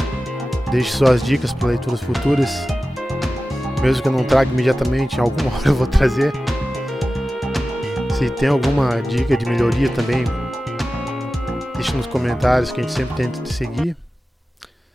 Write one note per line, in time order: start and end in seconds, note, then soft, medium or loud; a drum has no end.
0.00 1.57 G#3 medium
0.00 1.57 A#3 medium
0.00 1.57 E4 medium
0.00 0.10 G#4 medium
0.00 0.10 C5 loud
0.00 1.30 C5 loud
0.00 snare loud
0.13 0.22 C2 medium
0.26 0.46 C3 medium
0.26 0.59 E4 medium
0.26 0.59 G4 medium
0.26 0.59 G#4 medium
0.26 0.59 A#4 medium
0.26 muted clean electric guitar stroke soft
0.26 closed hi-hat medium
0.40 0.48 A#3 medium
0.40 closed hi-hat medium
0.53 muted clean electric guitar stroke soft
0.53 kick loud
0.53 closed hi-hat medium
0.66 0.76 C2 medium
0.66 0.74 C4 medium
0.66 closed hi-hat soft
0.80 0.90 G#2 loud
0.80 0.88 C#4 medium
0.80 0.88 E4 loud
0.80 0.88 G4 medium
0.80 0.88 G#4 loud
0.80 0.88 A#4 loud
0.80 closed hi-hat medium
0.93 1.03 C2 medium
0.93 1.34 E4 medium
0.93 1.34 G4 medium
0.93 1.35 G#4 medium
0.93 1.35 A#4 loud
0.93 closed hi-hat medium
1.06 kick loud
1.06 snare loud
1.06 clap medium
1.06 closed hi-hat loud
1.20 1.30 C#2 medium
1.20 1.28 A#3 medium
1.20 closed hi-hat soft
1.34 1.44 D#2 medium
1.34 muted clean electric guitar stroke soft
1.34 open hi-hat medium
1.47 1.57 E1 medium
1.47 1.55 C4 medium
1.47 closed hi-hat medium
1.61 1.81 F1 loud
1.61 5.62 G#3 medium
1.61 1.85 D#4 medium
1.61 3.48 D#4 medium
1.61 5.62 F4 medium
1.61 1.69 F4 medium
1.61 1.86 F4 medium
1.61 1.86 G#4 medium
1.61 1.86 C5 medium
1.61 kick loud
1.61 closed hi-hat medium
1.74 muted clean electric guitar stroke soft
1.88 1.96 D#4 medium
1.88 closed hi-hat medium
2.01 2.11 F2 medium
2.01 2.26 D#4 medium
2.01 2.26 F4 medium
2.01 2.26 G#4 medium
2.01 2.26 A#4 medium
2.01 closed hi-hat medium
2.15 2.66 F5 loud
2.15 kick loud
2.15 snare loud
2.15 clap loud
2.15 closed hi-hat medium
2.29 2.39 F1 medium
2.42 2.62 F2 medium
2.42 2.50 C4 medium
2.42 2.75 D#4 medium
2.42 2.75 F4 medium
2.42 2.75 G#4 medium
2.42 2.75 D#5 medium
2.42 closed hi-hat medium
2.56 closed hi-hat medium
2.69 2.77 A#3 medium
2.69 2.82 D#5 loud
2.69 kick loud
2.69 closed hi-hat loud
2.83 2.93 F1 medium
2.83 muted clean electric guitar stroke medium
2.83 closed hi-hat soft
2.96 3.04 D#4 medium
2.96 3.04 F4 medium
2.96 3.05 G#4 medium
2.96 3.52 C5 loud
2.96 3.05 D#5 medium
2.96 closed hi-hat medium
3.09 3.20 F1 loud
3.09 3.18 G#3 medium
3.09 3.48 D#4 medium
3.09 3.49 F4 medium
3.09 3.49 G#4 medium
3.09 3.50 C5 medium
3.09 closed hi-hat medium
3.22 3.33 F2 medium
3.22 kick loud
3.22 snare loud
3.22 clap medium
3.22 closed hi-hat loud
3.36 3.45 A#3 medium
3.36 closed hi-hat soft
3.50 3.60 C#2 medium
3.50 5.64 C#4 medium
3.50 4.04 D#4 medium
3.50 4.04 F4 medium
3.50 4.04 G#4 medium
3.50 4.04 C#5 medium
3.50 4.32 C#5 medium
3.50 muted clean electric guitar stroke soft
3.50 open hi-hat medium
3.63 3.74 C2 loud
3.63 3.72 C4 medium
3.63 closed hi-hat soft
3.77 3.97 C#2 loud
3.77 3.85 C#4 medium
3.77 kick loud
3.77 closed hi-hat medium
3.91 muted clean electric guitar stroke soft
4.04 4.12 C4 medium
4.04 closed hi-hat medium
4.17 4.28 C#3 medium
4.17 4.42 D#4 loud
4.17 4.42 F4 medium
4.17 4.42 G#4 medium
4.17 4.42 C#5 loud
4.17 closed hi-hat medium
4.31 4.39 G#3 medium
4.31 kick loud
4.31 snare loud
4.31 clap loud
4.31 closed hi-hat medium
4.45 4.55 C#2 medium
4.58 4.78 C#3 loud
4.58 4.91 D#4 medium
4.58 4.91 F4 medium
4.58 4.91 G#4 medium
4.58 4.91 C#5 loud
4.58 muted clean electric guitar stroke soft
4.58 closed hi-hat medium
4.72 4.80 A#3 medium
4.72 closed hi-hat soft
4.85 muted clean electric guitar stroke soft
4.85 kick loud
4.85 closed hi-hat loud
4.99 5.07 C4 medium
4.99 closed hi-hat soft
5.12 5.32 C#2 loud
5.12 5.20 C#4 medium
5.12 5.21 D#4 loud
5.12 5.21 F4 medium
5.12 5.21 G#4 medium
5.12 5.21 D#5 loud
5.12 closed hi-hat medium
5.25 5.66 D#4 medium
5.25 5.66 F4 medium
5.25 5.65 G#4 medium
5.25 5.67 C5 medium
5.25 closed hi-hat medium
5.39 5.49 C#3 loud
5.39 kick loud
5.39 snare loud
5.39 clap medium
5.39 closed hi-hat medium
5.53 5.61 A#3 medium
5.53 closed hi-hat soft
5.66 5.76 C2 loud
5.66 10.22 G#3 medium
5.66 10.22 A#3 medium
5.66 5.73 D4 medium
5.66 10.22 E4 medium
5.66 6.20 G4 medium
5.66 6.21 G#4 medium
5.66 6.21 A#4 loud
5.66 muted clean electric guitar stroke soft
5.66 open hi-hat medium
5.72 6.24 E4 medium
5.80 5.90 B1 loud
5.80 5.88 C4 medium
5.80 closed hi-hat medium
5.94 6.13 C2 loud
5.94 6.02 C4 medium
5.94 6.50 G#4 loud
5.94 kick loud
5.94 closed hi-hat medium
6.07 muted clean electric guitar stroke soft
6.20 6.28 A#3 medium
6.20 closed hi-hat medium
6.34 6.44 C3 loud
6.34 6.58 E4 medium
6.34 6.59 G4 medium
6.34 6.59 G#4 medium
6.34 6.59 C5 medium
6.34 closed hi-hat soft
6.47 6.88 C5 loud
6.47 kick loud
6.47 snare loud
6.47 clap medium
6.47 closed hi-hat medium
6.61 6.71 C2 medium
6.75 6.94 C3 medium
6.75 6.83 G#3 medium
6.75 7.07 E4 medium
6.75 7.07 G4 medium
6.75 7.08 G#4 medium
6.75 7.08 C5 medium
6.75 closed hi-hat medium
6.88 9.41 A#4 loud
6.88 closed hi-hat medium
7.01 7.09 G3 medium
7.01 kick loud
7.01 closed hi-hat loud
7.15 7.25 C2 medium
7.15 muted clean electric guitar stroke soft
7.15 closed hi-hat soft
7.29 7.37 E4 medium
7.29 7.37 G4 medium
7.29 7.37 G#4 medium
7.29 7.37 A#4 medium
7.29 closed hi-hat medium
7.42 7.52 C2 loud
7.42 7.50 G3 medium
7.42 7.49 D4 medium
7.42 7.83 G4 medium
7.42 7.83 G#4 medium
7.42 7.84 A#4 medium
7.42 closed hi-hat medium
7.49 7.86 E4 medium
7.55 7.66 C3 loud
7.55 kick loud
7.55 snare loud
7.55 clap medium
7.55 closed hi-hat loud
7.69 7.77 G#3 medium
7.69 closed hi-hat soft
7.83 7.93 G#2 loud
7.83 muted clean electric guitar stroke soft
7.83 open hi-hat medium
7.96 8.06 B1 loud
7.96 8.04 A#3 medium
7.96 closed hi-hat medium
8.10 8.30 C2 medium
8.10 8.18 C4 medium
8.10 8.34 E4 medium
8.10 8.34 G4 medium
8.10 8.34 G#4 medium
8.10 8.35 C5 medium
8.10 kick loud
8.10 closed hi-hat medium
8.23 muted clean electric guitar stroke soft
8.37 8.45 A#3 medium
8.37 closed hi-hat medium
8.50 8.60 C3 loud
8.50 8.75 E4 loud
8.50 8.75 G4 medium
8.50 8.75 G#4 medium
8.50 8.75 A#4 loud
8.50 closed hi-hat soft
8.64 8.72 G#3 medium
8.64 kick loud
8.64 snare loud
8.64 clap loud
8.64 closed hi-hat medium
8.77 8.87 C2 loud
8.91 9.11 C3 medium
8.91 9.24 E4 medium
8.91 9.24 G4 medium
8.91 9.24 G#4 medium
8.91 9.24 A#4 loud
8.91 muted clean electric guitar stroke soft
8.91 closed hi-hat medium
9.04 9.12 A#3 medium
9.04 closed hi-hat soft
9.17 9.28 C3 loud
9.17 muted clean electric guitar stroke soft
9.17 kick loud
9.17 closed hi-hat medium
9.31 9.41 G#2 loud
9.31 9.39 C4 medium
9.31 closed hi-hat soft
9.45 10.01 F3 loud
9.45 9.53 C#4 medium
9.45 9.53 E4 loud
9.45 9.53 G4 medium
9.45 9.53 G#4 medium
9.45 9.54 A#4 loud
9.45 closed hi-hat medium
9.58 9.68 C2 medium
9.58 9.99 E4 medium
9.58 9.99 G4 medium
9.58 10.00 G#4 medium
9.58 10.00 A#4 medium
9.58 closed hi-hat medium
9.72 kick loud
9.72 snare medium
9.72 closed hi-hat loud
9.85 9.95 C3 medium
9.85 9.93 A#3 medium
9.85 snare medium
9.85 closed hi-hat soft
9.99 10.26 A3 medium
9.99 muted clean electric guitar stroke soft
9.99 snare loud
9.99 open hi-hat medium
10.12 10.22 A1 medium
10.12 10.20 C4 medium
10.12 snare medium
10.12 closed hi-hat medium
10.26 10.46 A#1 loud
10.26 10.34 A#3 medium
10.26 10.51 C4 medium
10.26 10.77 C4 loud
10.26 10.51 C#4 medium
10.26 10.51 F4 medium
10.26 10.51 G#4 medium
10.26 kick loud
10.26 closed hi-hat medium
10.39 muted clean electric guitar stroke soft
10.53 10.61 C#4 medium
10.53 closed hi-hat medium
10.66 10.76 A#2 loud
10.66 10.83 C4 medium
10.66 10.83 C#4 medium
10.66 10.83 F4 medium
10.66 10.83 G#4 medium
10.66 closed hi-hat medium
10.80 11.36 C#4 loud
10.80 muted clean electric guitar stroke soft
10.80 kick loud
10.80 snare loud
10.80 clap loud
10.80 closed hi-hat medium
10.93 11.03 A#1 medium
10.93 11.59 C#4 medium
10.93 11.01 D#4 medium
10.93 11.59 F4 medium
10.93 11.59 G#4 medium
10.93 11.59 C5 medium
11.07 11.27 A#2 medium
11.07 11.15 C#4 medium
11.07 closed hi-hat medium
11.21 closed hi-hat soft
11.34 11.90 C4 medium
11.34 kick loud
11.34 closed hi-hat loud
11.47 11.58 A#1 medium
11.47 11.55 A#3 medium
11.47 closed hi-hat soft
11.61 muted clean electric guitar stroke soft
11.61 closed hi-hat medium
11.74 11.84 A#1 medium
11.74 11.82 C#4 medium
11.74 closed hi-hat medium
11.88 11.98 A#2 loud
11.88 12.15 A#3 medium
11.88 11.96 C#4 medium
11.88 kick loud
11.88 snare loud
11.88 clap medium
11.88 closed hi-hat loud
12.01 muted clean electric guitar stroke soft
12.01 closed hi-hat soft
12.15 12.25 F2 medium
12.15 12.40 G#3 medium
12.15 open hi-hat medium
12.28 12.39 D2 medium
12.28 12.37 F4 medium
12.28 closed hi-hat soft
12.42 12.62 D#2 loud
12.42 13.47 G#3 medium
12.42 12.91 A#3 medium
12.42 12.91 C#4 medium
12.42 12.50 D#4 medium
12.42 12.91 F4 medium
12.42 12.92 G#4 medium
12.42 kick loud
12.42 closed hi-hat medium
12.56 muted clean electric guitar stroke soft
12.69 12.77 D#4 medium
12.69 closed hi-hat medium
12.83 12.93 D#3 medium
12.83 closed hi-hat soft
12.96 muted clean electric guitar stroke soft
12.96 kick loud
12.96 snare loud
12.96 clap loud
12.96 closed hi-hat medium
13.10 13.20 D#2 medium
13.10 13.18 F4 medium
13.23 13.43 D#3 medium
13.23 13.48 A#3 loud
13.23 13.48 C#4 medium
13.23 13.31 D#4 medium
13.23 13.48 F4 medium
13.23 13.48 G#4 medium
13.23 closed hi-hat medium
13.37 closed hi-hat soft
13.50 kick loud
13.50 closed hi-hat loud
13.64 13.84 A#3 medium
13.64 13.84 C#4 medium
13.64 13.72 C#4 medium
13.64 13.84 F4 medium
13.64 13.71 G#4 medium
13.64 closed hi-hat soft
13.71 13.84 A#4 medium
13.77 13.84 D#2 medium
13.77 13.84 A#3 loud
13.77 muted clean electric guitar stroke medium
13.77 closed hi-hat medium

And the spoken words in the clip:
Deixe suas dicas para leituras futuras. Mesmo que eu não traga imediatamente, em alguma hora eu vou trazer. Se tem alguma dica de melhoria também, deixe nos comentários que a gente sempre tenta te seguir.